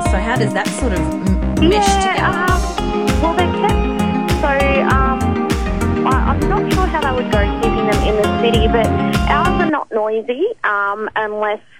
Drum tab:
CC |----------------|x---------------|----------------|----------------|
HH |x-xxx-xxx-xxx-xx|x-x-x-x-x-x-x-x-|x-x-x-x-x-x-x-x-|x-x-x-x-x-x-x-x-|
CP |----------------|----x-------x---|----x-------x---|----x-------x---|
SD |----o-------o---|----o-------o---|----o-------o---|----o-------o---|
BD |o-------o-o-----|o---o---o---o---|o---o---o---o---|o---o---o---o---|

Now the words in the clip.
So, how does that sort of m- mesh yeah, together? Um, well, they're kept. So um, I, I'm not sure how they would go keeping them in the city, but ours are not noisy um, unless